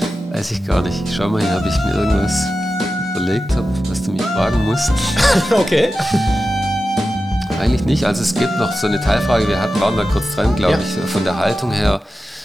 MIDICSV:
0, 0, Header, 1, 5, 480
1, 0, Start_track
1, 0, Tempo, 696056
1, 1450, Time_signature, 4, 2, 24, 8
1, 8257, End_track
2, 0, Start_track
2, 0, Title_t, "Harmonica"
2, 0, Program_c, 0, 22
2, 987, Note_on_c, 0, 77, 101
2, 1093, Note_off_c, 0, 77, 0
2, 1114, Note_on_c, 0, 76, 82
2, 1213, Note_off_c, 0, 76, 0
2, 1228, Note_on_c, 0, 77, 90
2, 1357, Note_on_c, 0, 76, 92
2, 1367, Note_off_c, 0, 77, 0
2, 1474, Note_on_c, 0, 78, 118
2, 1484, Note_off_c, 0, 76, 0
2, 2393, Note_off_c, 0, 78, 0
2, 2909, Note_on_c, 0, 77, 105
2, 3027, Note_on_c, 0, 74, 92
2, 3038, Note_off_c, 0, 77, 0
2, 3145, Note_on_c, 0, 81, 89
2, 3156, Note_off_c, 0, 74, 0
2, 3251, Note_off_c, 0, 81, 0
2, 3264, Note_on_c, 0, 77, 98
2, 3385, Note_on_c, 0, 72, 89
2, 3395, Note_off_c, 0, 77, 0
2, 3509, Note_on_c, 0, 81, 90
2, 3520, Note_off_c, 0, 72, 0
2, 3609, Note_off_c, 0, 81, 0
2, 3616, Note_on_c, 0, 77, 100
2, 3741, Note_on_c, 0, 72, 84
2, 3752, Note_off_c, 0, 77, 0
2, 3862, Note_on_c, 0, 81, 85
2, 3872, Note_off_c, 0, 72, 0
2, 4087, Note_off_c, 0, 81, 0
2, 4104, Note_on_c, 0, 79, 108
2, 5267, Note_off_c, 0, 79, 0
2, 5778, Note_on_c, 0, 77, 91
2, 6013, Note_on_c, 0, 78, 104
2, 6023, Note_off_c, 0, 77, 0
2, 6256, Note_on_c, 0, 74, 91
2, 6267, Note_off_c, 0, 78, 0
2, 6492, Note_off_c, 0, 74, 0
2, 6498, Note_on_c, 0, 74, 93
2, 6726, Note_on_c, 0, 72, 83
2, 6737, Note_off_c, 0, 74, 0
2, 6964, Note_on_c, 0, 69, 82
2, 6975, Note_off_c, 0, 72, 0
2, 7197, Note_off_c, 0, 69, 0
2, 7201, Note_on_c, 0, 69, 81
2, 7836, Note_off_c, 0, 69, 0
2, 7836, Note_on_c, 0, 67, 81
2, 8138, Note_off_c, 0, 67, 0
2, 8257, End_track
3, 0, Start_track
3, 0, Title_t, "Tine electric piano"
3, 0, Program_c, 1, 4
3, 0, Note_on_c, 1, 53, 91
3, 0, Note_on_c, 1, 57, 80
3, 0, Note_on_c, 1, 59, 83
3, 0, Note_on_c, 1, 62, 97
3, 229, Note_off_c, 1, 53, 0
3, 231, Note_off_c, 1, 57, 0
3, 233, Note_off_c, 1, 59, 0
3, 235, Note_off_c, 1, 62, 0
3, 489, Note_on_c, 1, 53, 96
3, 493, Note_on_c, 1, 57, 90
3, 494, Note_on_c, 1, 59, 86
3, 497, Note_on_c, 1, 64, 109
3, 1184, Note_off_c, 1, 53, 0
3, 1186, Note_off_c, 1, 57, 0
3, 1187, Note_off_c, 1, 59, 0
3, 1189, Note_off_c, 1, 64, 0
3, 1449, Note_on_c, 1, 54, 77
3, 1452, Note_on_c, 1, 57, 72
3, 1455, Note_on_c, 1, 60, 68
3, 1457, Note_on_c, 1, 64, 77
3, 2144, Note_off_c, 1, 54, 0
3, 2145, Note_off_c, 1, 57, 0
3, 2147, Note_off_c, 1, 60, 0
3, 2148, Note_off_c, 1, 64, 0
3, 2410, Note_on_c, 1, 54, 86
3, 2414, Note_on_c, 1, 57, 86
3, 2417, Note_on_c, 1, 60, 83
3, 2420, Note_on_c, 1, 64, 107
3, 3104, Note_off_c, 1, 54, 0
3, 3106, Note_off_c, 1, 57, 0
3, 3107, Note_off_c, 1, 60, 0
3, 3109, Note_off_c, 1, 64, 0
3, 3369, Note_on_c, 1, 55, 74
3, 3372, Note_on_c, 1, 59, 76
3, 3375, Note_on_c, 1, 61, 70
3, 3378, Note_on_c, 1, 64, 90
3, 4063, Note_off_c, 1, 55, 0
3, 4064, Note_off_c, 1, 59, 0
3, 4066, Note_off_c, 1, 61, 0
3, 4067, Note_off_c, 1, 64, 0
3, 4324, Note_on_c, 1, 55, 81
3, 4329, Note_on_c, 1, 59, 76
3, 4331, Note_on_c, 1, 61, 71
3, 4333, Note_on_c, 1, 64, 86
3, 5021, Note_off_c, 1, 55, 0
3, 5023, Note_off_c, 1, 59, 0
3, 5024, Note_off_c, 1, 61, 0
3, 5025, Note_off_c, 1, 64, 0
3, 5285, Note_on_c, 1, 54, 78
3, 5288, Note_on_c, 1, 57, 77
3, 5290, Note_on_c, 1, 60, 77
3, 5294, Note_on_c, 1, 52, 96
3, 5982, Note_off_c, 1, 54, 0
3, 5983, Note_off_c, 1, 57, 0
3, 5984, Note_off_c, 1, 60, 0
3, 5986, Note_off_c, 1, 52, 0
3, 6241, Note_on_c, 1, 54, 70
3, 6246, Note_on_c, 1, 57, 68
3, 6250, Note_on_c, 1, 60, 66
3, 6251, Note_on_c, 1, 64, 76
3, 6940, Note_off_c, 1, 54, 0
3, 6943, Note_off_c, 1, 57, 0
3, 6945, Note_off_c, 1, 60, 0
3, 6945, Note_off_c, 1, 64, 0
3, 7202, Note_on_c, 1, 54, 73
3, 7205, Note_on_c, 1, 57, 67
3, 7210, Note_on_c, 1, 60, 65
3, 7211, Note_on_c, 1, 62, 77
3, 7901, Note_off_c, 1, 54, 0
3, 7903, Note_off_c, 1, 57, 0
3, 7905, Note_off_c, 1, 60, 0
3, 7906, Note_off_c, 1, 62, 0
3, 8164, Note_on_c, 1, 54, 88
3, 8167, Note_on_c, 1, 57, 77
3, 8171, Note_on_c, 1, 60, 84
3, 8173, Note_on_c, 1, 66, 98
3, 8257, Note_off_c, 1, 54, 0
3, 8257, Note_off_c, 1, 57, 0
3, 8257, Note_off_c, 1, 60, 0
3, 8257, Note_off_c, 1, 66, 0
3, 8257, End_track
4, 0, Start_track
4, 0, Title_t, "Fingered electric bass"
4, 0, Program_c, 2, 33
4, 373, Note_on_c, 2, 43, 92
4, 582, Note_off_c, 2, 43, 0
4, 609, Note_on_c, 2, 29, 97
4, 820, Note_off_c, 2, 29, 0
4, 1088, Note_on_c, 2, 38, 85
4, 1192, Note_off_c, 2, 38, 0
4, 1209, Note_on_c, 2, 36, 92
4, 1418, Note_off_c, 2, 36, 0
4, 1450, Note_on_c, 2, 38, 91
4, 1659, Note_off_c, 2, 38, 0
4, 2291, Note_on_c, 2, 50, 89
4, 2500, Note_off_c, 2, 50, 0
4, 2528, Note_on_c, 2, 36, 98
4, 2738, Note_off_c, 2, 36, 0
4, 3010, Note_on_c, 2, 33, 81
4, 3112, Note_off_c, 2, 33, 0
4, 3128, Note_on_c, 2, 50, 96
4, 3336, Note_off_c, 2, 50, 0
4, 3365, Note_on_c, 2, 33, 96
4, 3575, Note_off_c, 2, 33, 0
4, 4212, Note_on_c, 2, 45, 91
4, 4420, Note_off_c, 2, 45, 0
4, 4450, Note_on_c, 2, 31, 93
4, 4658, Note_off_c, 2, 31, 0
4, 4804, Note_on_c, 2, 45, 86
4, 4915, Note_off_c, 2, 45, 0
4, 4929, Note_on_c, 2, 43, 83
4, 5035, Note_off_c, 2, 43, 0
4, 5046, Note_on_c, 2, 42, 89
4, 5156, Note_off_c, 2, 42, 0
4, 5167, Note_on_c, 2, 40, 83
4, 5274, Note_off_c, 2, 40, 0
4, 5287, Note_on_c, 2, 38, 88
4, 5496, Note_off_c, 2, 38, 0
4, 6128, Note_on_c, 2, 50, 82
4, 6337, Note_off_c, 2, 50, 0
4, 6367, Note_on_c, 2, 36, 97
4, 6577, Note_off_c, 2, 36, 0
4, 6849, Note_on_c, 2, 33, 82
4, 6952, Note_off_c, 2, 33, 0
4, 6967, Note_on_c, 2, 50, 89
4, 7176, Note_off_c, 2, 50, 0
4, 7204, Note_on_c, 2, 38, 90
4, 7415, Note_off_c, 2, 38, 0
4, 8047, Note_on_c, 2, 50, 88
4, 8257, Note_off_c, 2, 50, 0
4, 8257, End_track
5, 0, Start_track
5, 0, Title_t, "Drums"
5, 10, Note_on_c, 9, 42, 88
5, 10, Note_on_c, 9, 54, 117
5, 14, Note_on_c, 9, 38, 108
5, 79, Note_off_c, 9, 42, 0
5, 79, Note_off_c, 9, 54, 0
5, 83, Note_off_c, 9, 38, 0
5, 251, Note_on_c, 9, 42, 67
5, 320, Note_off_c, 9, 42, 0
5, 491, Note_on_c, 9, 36, 80
5, 492, Note_on_c, 9, 42, 86
5, 560, Note_off_c, 9, 36, 0
5, 561, Note_off_c, 9, 42, 0
5, 729, Note_on_c, 9, 42, 67
5, 798, Note_off_c, 9, 42, 0
5, 969, Note_on_c, 9, 42, 82
5, 969, Note_on_c, 9, 54, 110
5, 973, Note_on_c, 9, 38, 111
5, 1038, Note_off_c, 9, 42, 0
5, 1038, Note_off_c, 9, 54, 0
5, 1042, Note_off_c, 9, 38, 0
5, 1208, Note_on_c, 9, 42, 59
5, 1209, Note_on_c, 9, 36, 79
5, 1277, Note_off_c, 9, 42, 0
5, 1278, Note_off_c, 9, 36, 0
5, 1448, Note_on_c, 9, 42, 84
5, 1449, Note_on_c, 9, 36, 105
5, 1517, Note_off_c, 9, 42, 0
5, 1518, Note_off_c, 9, 36, 0
5, 1691, Note_on_c, 9, 42, 63
5, 1760, Note_off_c, 9, 42, 0
5, 1930, Note_on_c, 9, 42, 87
5, 1930, Note_on_c, 9, 54, 108
5, 1934, Note_on_c, 9, 38, 108
5, 1999, Note_off_c, 9, 42, 0
5, 1999, Note_off_c, 9, 54, 0
5, 2003, Note_off_c, 9, 38, 0
5, 2171, Note_on_c, 9, 42, 63
5, 2240, Note_off_c, 9, 42, 0
5, 2409, Note_on_c, 9, 36, 81
5, 2411, Note_on_c, 9, 42, 81
5, 2478, Note_off_c, 9, 36, 0
5, 2480, Note_off_c, 9, 42, 0
5, 2651, Note_on_c, 9, 42, 62
5, 2720, Note_off_c, 9, 42, 0
5, 2887, Note_on_c, 9, 42, 81
5, 2887, Note_on_c, 9, 54, 114
5, 2891, Note_on_c, 9, 38, 116
5, 2956, Note_off_c, 9, 42, 0
5, 2956, Note_off_c, 9, 54, 0
5, 2960, Note_off_c, 9, 38, 0
5, 3125, Note_on_c, 9, 42, 55
5, 3127, Note_on_c, 9, 36, 78
5, 3194, Note_off_c, 9, 42, 0
5, 3196, Note_off_c, 9, 36, 0
5, 3364, Note_on_c, 9, 42, 85
5, 3367, Note_on_c, 9, 36, 104
5, 3433, Note_off_c, 9, 42, 0
5, 3436, Note_off_c, 9, 36, 0
5, 3604, Note_on_c, 9, 42, 58
5, 3606, Note_on_c, 9, 36, 73
5, 3672, Note_off_c, 9, 42, 0
5, 3675, Note_off_c, 9, 36, 0
5, 3842, Note_on_c, 9, 42, 88
5, 3842, Note_on_c, 9, 54, 114
5, 3846, Note_on_c, 9, 38, 104
5, 3911, Note_off_c, 9, 42, 0
5, 3911, Note_off_c, 9, 54, 0
5, 3915, Note_off_c, 9, 38, 0
5, 4082, Note_on_c, 9, 42, 65
5, 4151, Note_off_c, 9, 42, 0
5, 4325, Note_on_c, 9, 36, 85
5, 4325, Note_on_c, 9, 42, 80
5, 4394, Note_off_c, 9, 36, 0
5, 4394, Note_off_c, 9, 42, 0
5, 4567, Note_on_c, 9, 42, 62
5, 4636, Note_off_c, 9, 42, 0
5, 4806, Note_on_c, 9, 42, 92
5, 4806, Note_on_c, 9, 54, 119
5, 4810, Note_on_c, 9, 38, 109
5, 4875, Note_off_c, 9, 42, 0
5, 4875, Note_off_c, 9, 54, 0
5, 4879, Note_off_c, 9, 38, 0
5, 5046, Note_on_c, 9, 36, 63
5, 5115, Note_off_c, 9, 36, 0
5, 5174, Note_on_c, 9, 38, 93
5, 5243, Note_off_c, 9, 38, 0
5, 5284, Note_on_c, 9, 42, 81
5, 5286, Note_on_c, 9, 36, 97
5, 5353, Note_off_c, 9, 42, 0
5, 5355, Note_off_c, 9, 36, 0
5, 5524, Note_on_c, 9, 42, 59
5, 5593, Note_off_c, 9, 42, 0
5, 5763, Note_on_c, 9, 42, 81
5, 5763, Note_on_c, 9, 54, 101
5, 5767, Note_on_c, 9, 38, 106
5, 5831, Note_off_c, 9, 42, 0
5, 5831, Note_off_c, 9, 54, 0
5, 5836, Note_off_c, 9, 38, 0
5, 6004, Note_on_c, 9, 42, 59
5, 6073, Note_off_c, 9, 42, 0
5, 6245, Note_on_c, 9, 36, 75
5, 6247, Note_on_c, 9, 42, 79
5, 6314, Note_off_c, 9, 36, 0
5, 6316, Note_off_c, 9, 42, 0
5, 6484, Note_on_c, 9, 42, 57
5, 6553, Note_off_c, 9, 42, 0
5, 6724, Note_on_c, 9, 42, 76
5, 6724, Note_on_c, 9, 54, 106
5, 6728, Note_on_c, 9, 38, 105
5, 6793, Note_off_c, 9, 42, 0
5, 6793, Note_off_c, 9, 54, 0
5, 6797, Note_off_c, 9, 38, 0
5, 6963, Note_on_c, 9, 42, 55
5, 6964, Note_on_c, 9, 36, 79
5, 7032, Note_off_c, 9, 42, 0
5, 7033, Note_off_c, 9, 36, 0
5, 7200, Note_on_c, 9, 42, 75
5, 7204, Note_on_c, 9, 36, 99
5, 7269, Note_off_c, 9, 42, 0
5, 7273, Note_off_c, 9, 36, 0
5, 7444, Note_on_c, 9, 42, 56
5, 7513, Note_off_c, 9, 42, 0
5, 7684, Note_on_c, 9, 42, 82
5, 7684, Note_on_c, 9, 54, 102
5, 7688, Note_on_c, 9, 38, 99
5, 7753, Note_off_c, 9, 42, 0
5, 7753, Note_off_c, 9, 54, 0
5, 7757, Note_off_c, 9, 38, 0
5, 7927, Note_on_c, 9, 42, 60
5, 7996, Note_off_c, 9, 42, 0
5, 8167, Note_on_c, 9, 36, 76
5, 8169, Note_on_c, 9, 42, 81
5, 8236, Note_off_c, 9, 36, 0
5, 8238, Note_off_c, 9, 42, 0
5, 8257, End_track
0, 0, End_of_file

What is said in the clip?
Weiß ich gar nicht. Schau mal, hier habe ich mir irgendwas überlegt, hab, was du mich fragen musst. okay. Eigentlich nicht. Also es gibt noch so eine Teilfrage, wir hatten, waren da kurz dran, glaube Ja. ich, von der Haltung her,